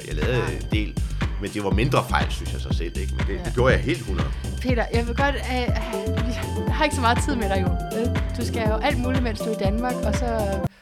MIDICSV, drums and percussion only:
0, 0, Header, 1, 2, 480
1, 0, Start_track
1, 0, Tempo, 495868
1, 1659, Time_signature, 4, 2, 24, 8
1, 10326, End_track
2, 0, Start_track
2, 0, Title_t, "Drums"
2, 109, Note_on_c, 9, 42, 69
2, 205, Note_off_c, 9, 42, 0
2, 218, Note_on_c, 9, 36, 118
2, 221, Note_on_c, 9, 39, 124
2, 315, Note_off_c, 9, 36, 0
2, 318, Note_off_c, 9, 39, 0
2, 348, Note_on_c, 9, 42, 52
2, 444, Note_off_c, 9, 42, 0
2, 455, Note_on_c, 9, 64, 87
2, 458, Note_on_c, 9, 46, 96
2, 552, Note_off_c, 9, 64, 0
2, 555, Note_off_c, 9, 46, 0
2, 588, Note_on_c, 9, 42, 66
2, 685, Note_off_c, 9, 42, 0
2, 698, Note_on_c, 9, 36, 121
2, 795, Note_off_c, 9, 36, 0
2, 938, Note_on_c, 9, 36, 63
2, 938, Note_on_c, 9, 46, 104
2, 1034, Note_off_c, 9, 46, 0
2, 1035, Note_off_c, 9, 36, 0
2, 1068, Note_on_c, 9, 42, 65
2, 1165, Note_off_c, 9, 42, 0
2, 1178, Note_on_c, 9, 36, 123
2, 1181, Note_on_c, 9, 39, 127
2, 1275, Note_off_c, 9, 36, 0
2, 1278, Note_off_c, 9, 39, 0
2, 1418, Note_on_c, 9, 46, 95
2, 1515, Note_off_c, 9, 46, 0
2, 1547, Note_on_c, 9, 42, 68
2, 1644, Note_off_c, 9, 42, 0
2, 1658, Note_on_c, 9, 36, 121
2, 1755, Note_off_c, 9, 36, 0
2, 1787, Note_on_c, 9, 42, 51
2, 1884, Note_off_c, 9, 42, 0
2, 1897, Note_on_c, 9, 46, 105
2, 1994, Note_off_c, 9, 46, 0
2, 2027, Note_on_c, 9, 42, 65
2, 2124, Note_off_c, 9, 42, 0
2, 2138, Note_on_c, 9, 36, 117
2, 2141, Note_on_c, 9, 39, 121
2, 2235, Note_off_c, 9, 36, 0
2, 2238, Note_off_c, 9, 39, 0
2, 2267, Note_on_c, 9, 42, 50
2, 2364, Note_off_c, 9, 42, 0
2, 2377, Note_on_c, 9, 46, 97
2, 2385, Note_on_c, 9, 64, 74
2, 2474, Note_off_c, 9, 46, 0
2, 2482, Note_off_c, 9, 64, 0
2, 2507, Note_on_c, 9, 42, 63
2, 2604, Note_off_c, 9, 42, 0
2, 2618, Note_on_c, 9, 36, 125
2, 2715, Note_off_c, 9, 36, 0
2, 2857, Note_on_c, 9, 46, 106
2, 2953, Note_off_c, 9, 46, 0
2, 2987, Note_on_c, 9, 42, 64
2, 3084, Note_off_c, 9, 42, 0
2, 3098, Note_on_c, 9, 36, 123
2, 3100, Note_on_c, 9, 39, 123
2, 3195, Note_off_c, 9, 36, 0
2, 3197, Note_off_c, 9, 39, 0
2, 3337, Note_on_c, 9, 46, 95
2, 3434, Note_off_c, 9, 46, 0
2, 3467, Note_on_c, 9, 42, 65
2, 3564, Note_off_c, 9, 42, 0
2, 3578, Note_on_c, 9, 36, 120
2, 3581, Note_on_c, 9, 63, 89
2, 3675, Note_off_c, 9, 36, 0
2, 3678, Note_off_c, 9, 63, 0
2, 3707, Note_on_c, 9, 42, 51
2, 3804, Note_off_c, 9, 42, 0
2, 3817, Note_on_c, 9, 46, 109
2, 3914, Note_off_c, 9, 46, 0
2, 3948, Note_on_c, 9, 42, 63
2, 4045, Note_off_c, 9, 42, 0
2, 4058, Note_on_c, 9, 36, 116
2, 4061, Note_on_c, 9, 39, 117
2, 4155, Note_off_c, 9, 36, 0
2, 4158, Note_off_c, 9, 39, 0
2, 4188, Note_on_c, 9, 42, 50
2, 4285, Note_off_c, 9, 42, 0
2, 4298, Note_on_c, 9, 46, 96
2, 4298, Note_on_c, 9, 64, 79
2, 4395, Note_off_c, 9, 46, 0
2, 4395, Note_off_c, 9, 64, 0
2, 4428, Note_on_c, 9, 42, 61
2, 4525, Note_off_c, 9, 42, 0
2, 4538, Note_on_c, 9, 36, 120
2, 4635, Note_off_c, 9, 36, 0
2, 4668, Note_on_c, 9, 42, 35
2, 4764, Note_off_c, 9, 42, 0
2, 4778, Note_on_c, 9, 36, 62
2, 4778, Note_on_c, 9, 46, 108
2, 4875, Note_off_c, 9, 36, 0
2, 4875, Note_off_c, 9, 46, 0
2, 4909, Note_on_c, 9, 42, 62
2, 5005, Note_off_c, 9, 42, 0
2, 5019, Note_on_c, 9, 36, 120
2, 5022, Note_on_c, 9, 39, 120
2, 5115, Note_off_c, 9, 36, 0
2, 5119, Note_off_c, 9, 39, 0
2, 5259, Note_on_c, 9, 46, 93
2, 5355, Note_off_c, 9, 46, 0
2, 5389, Note_on_c, 9, 42, 62
2, 5485, Note_off_c, 9, 42, 0
2, 5499, Note_on_c, 9, 36, 117
2, 5501, Note_on_c, 9, 82, 45
2, 5596, Note_off_c, 9, 36, 0
2, 5597, Note_off_c, 9, 82, 0
2, 5629, Note_on_c, 9, 42, 50
2, 5631, Note_on_c, 9, 82, 31
2, 5634, Note_on_c, 9, 60, 49
2, 5725, Note_off_c, 9, 42, 0
2, 5727, Note_off_c, 9, 82, 0
2, 5730, Note_off_c, 9, 60, 0
2, 5739, Note_on_c, 9, 46, 102
2, 5741, Note_on_c, 9, 82, 76
2, 5836, Note_off_c, 9, 46, 0
2, 5838, Note_off_c, 9, 82, 0
2, 5870, Note_on_c, 9, 42, 65
2, 5872, Note_on_c, 9, 82, 35
2, 5967, Note_off_c, 9, 42, 0
2, 5969, Note_off_c, 9, 82, 0
2, 5979, Note_on_c, 9, 36, 119
2, 5982, Note_on_c, 9, 82, 44
2, 5983, Note_on_c, 9, 39, 112
2, 6076, Note_off_c, 9, 36, 0
2, 6079, Note_off_c, 9, 82, 0
2, 6080, Note_off_c, 9, 39, 0
2, 6109, Note_on_c, 9, 42, 49
2, 6206, Note_off_c, 9, 42, 0
2, 6217, Note_on_c, 9, 64, 73
2, 6218, Note_on_c, 9, 60, 56
2, 6219, Note_on_c, 9, 46, 93
2, 6221, Note_on_c, 9, 82, 78
2, 6314, Note_off_c, 9, 60, 0
2, 6314, Note_off_c, 9, 64, 0
2, 6316, Note_off_c, 9, 46, 0
2, 6318, Note_off_c, 9, 82, 0
2, 6345, Note_on_c, 9, 60, 61
2, 6349, Note_on_c, 9, 42, 62
2, 6351, Note_on_c, 9, 82, 34
2, 6442, Note_off_c, 9, 60, 0
2, 6446, Note_off_c, 9, 42, 0
2, 6448, Note_off_c, 9, 82, 0
2, 6459, Note_on_c, 9, 36, 117
2, 6461, Note_on_c, 9, 82, 45
2, 6556, Note_off_c, 9, 36, 0
2, 6558, Note_off_c, 9, 82, 0
2, 6700, Note_on_c, 9, 46, 105
2, 6702, Note_on_c, 9, 82, 76
2, 6708, Note_on_c, 9, 60, 55
2, 6796, Note_off_c, 9, 46, 0
2, 6798, Note_off_c, 9, 82, 0
2, 6804, Note_off_c, 9, 60, 0
2, 6829, Note_on_c, 9, 42, 62
2, 6831, Note_on_c, 9, 82, 33
2, 6926, Note_off_c, 9, 42, 0
2, 6928, Note_off_c, 9, 82, 0
2, 6939, Note_on_c, 9, 36, 121
2, 6941, Note_on_c, 9, 82, 45
2, 6942, Note_on_c, 9, 39, 116
2, 7036, Note_off_c, 9, 36, 0
2, 7038, Note_off_c, 9, 82, 0
2, 7039, Note_off_c, 9, 39, 0
2, 7179, Note_on_c, 9, 46, 92
2, 7181, Note_on_c, 9, 82, 78
2, 7275, Note_off_c, 9, 46, 0
2, 7277, Note_off_c, 9, 82, 0
2, 7308, Note_on_c, 9, 42, 63
2, 7311, Note_on_c, 9, 82, 33
2, 7405, Note_off_c, 9, 42, 0
2, 7407, Note_off_c, 9, 82, 0
2, 7419, Note_on_c, 9, 36, 117
2, 7420, Note_on_c, 9, 82, 45
2, 7424, Note_on_c, 9, 63, 77
2, 7516, Note_off_c, 9, 36, 0
2, 7517, Note_off_c, 9, 82, 0
2, 7520, Note_off_c, 9, 63, 0
2, 7548, Note_on_c, 9, 60, 49
2, 7549, Note_on_c, 9, 42, 52
2, 7551, Note_on_c, 9, 82, 33
2, 7645, Note_off_c, 9, 60, 0
2, 7646, Note_off_c, 9, 42, 0
2, 7648, Note_off_c, 9, 82, 0
2, 7659, Note_on_c, 9, 46, 99
2, 7661, Note_on_c, 9, 82, 80
2, 7756, Note_off_c, 9, 46, 0
2, 7758, Note_off_c, 9, 82, 0
2, 7789, Note_on_c, 9, 42, 66
2, 7791, Note_on_c, 9, 82, 35
2, 7886, Note_off_c, 9, 42, 0
2, 7888, Note_off_c, 9, 82, 0
2, 7899, Note_on_c, 9, 36, 113
2, 7901, Note_on_c, 9, 82, 46
2, 7903, Note_on_c, 9, 39, 115
2, 7995, Note_off_c, 9, 36, 0
2, 7998, Note_off_c, 9, 82, 0
2, 7999, Note_off_c, 9, 39, 0
2, 8029, Note_on_c, 9, 42, 50
2, 8126, Note_off_c, 9, 42, 0
2, 8139, Note_on_c, 9, 46, 91
2, 8140, Note_on_c, 9, 64, 68
2, 8141, Note_on_c, 9, 82, 82
2, 8142, Note_on_c, 9, 60, 57
2, 8236, Note_off_c, 9, 46, 0
2, 8237, Note_off_c, 9, 64, 0
2, 8238, Note_off_c, 9, 60, 0
2, 8238, Note_off_c, 9, 82, 0
2, 8264, Note_on_c, 9, 60, 59
2, 8268, Note_on_c, 9, 42, 64
2, 8270, Note_on_c, 9, 82, 35
2, 8361, Note_off_c, 9, 60, 0
2, 8365, Note_off_c, 9, 42, 0
2, 8367, Note_off_c, 9, 82, 0
2, 8378, Note_on_c, 9, 36, 117
2, 8380, Note_on_c, 9, 82, 47
2, 8475, Note_off_c, 9, 36, 0
2, 8477, Note_off_c, 9, 82, 0
2, 8618, Note_on_c, 9, 36, 59
2, 8618, Note_on_c, 9, 46, 102
2, 8620, Note_on_c, 9, 82, 80
2, 8715, Note_off_c, 9, 36, 0
2, 8715, Note_off_c, 9, 46, 0
2, 8717, Note_off_c, 9, 82, 0
2, 8749, Note_on_c, 9, 42, 64
2, 8751, Note_on_c, 9, 82, 35
2, 8845, Note_off_c, 9, 42, 0
2, 8847, Note_off_c, 9, 82, 0
2, 8858, Note_on_c, 9, 36, 116
2, 8861, Note_on_c, 9, 82, 48
2, 8862, Note_on_c, 9, 39, 116
2, 8955, Note_off_c, 9, 36, 0
2, 8958, Note_off_c, 9, 82, 0
2, 8959, Note_off_c, 9, 39, 0
2, 9098, Note_on_c, 9, 46, 88
2, 9100, Note_on_c, 9, 82, 81
2, 9195, Note_off_c, 9, 46, 0
2, 9197, Note_off_c, 9, 82, 0
2, 9228, Note_on_c, 9, 42, 64
2, 9230, Note_on_c, 9, 82, 35
2, 9325, Note_off_c, 9, 42, 0
2, 9327, Note_off_c, 9, 82, 0
2, 9338, Note_on_c, 9, 36, 114
2, 9341, Note_on_c, 9, 82, 48
2, 9435, Note_off_c, 9, 36, 0
2, 9437, Note_off_c, 9, 82, 0
2, 9469, Note_on_c, 9, 42, 54
2, 9471, Note_on_c, 9, 82, 33
2, 9477, Note_on_c, 9, 60, 53
2, 9565, Note_off_c, 9, 42, 0
2, 9567, Note_off_c, 9, 82, 0
2, 9573, Note_off_c, 9, 60, 0
2, 9578, Note_on_c, 9, 46, 99
2, 9580, Note_on_c, 9, 82, 82
2, 9675, Note_off_c, 9, 46, 0
2, 9677, Note_off_c, 9, 82, 0
2, 9708, Note_on_c, 9, 42, 68
2, 9710, Note_on_c, 9, 82, 36
2, 9805, Note_off_c, 9, 42, 0
2, 9807, Note_off_c, 9, 82, 0
2, 9818, Note_on_c, 9, 36, 111
2, 9821, Note_on_c, 9, 82, 47
2, 9822, Note_on_c, 9, 39, 118
2, 9915, Note_off_c, 9, 36, 0
2, 9917, Note_off_c, 9, 82, 0
2, 9919, Note_off_c, 9, 39, 0
2, 9948, Note_on_c, 9, 42, 53
2, 10045, Note_off_c, 9, 42, 0
2, 10057, Note_on_c, 9, 64, 74
2, 10058, Note_on_c, 9, 46, 91
2, 10060, Note_on_c, 9, 60, 65
2, 10060, Note_on_c, 9, 82, 84
2, 10154, Note_off_c, 9, 64, 0
2, 10155, Note_off_c, 9, 46, 0
2, 10157, Note_off_c, 9, 60, 0
2, 10157, Note_off_c, 9, 82, 0
2, 10187, Note_on_c, 9, 60, 65
2, 10188, Note_on_c, 9, 42, 68
2, 10190, Note_on_c, 9, 82, 35
2, 10284, Note_off_c, 9, 60, 0
2, 10285, Note_off_c, 9, 42, 0
2, 10287, Note_off_c, 9, 82, 0
2, 10326, End_track
0, 0, End_of_file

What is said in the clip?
Jeg lavede Ja. en del, men det var mindre fejl, synes jeg så selv, ikke? Men det, Ja. det gjorde jeg helt 100. Peter, jeg vil godt... Uh, uh, jeg har ikke så meget tid med dig jo, vel? Du skal jo alt muligt, mens du er i Danmark, og så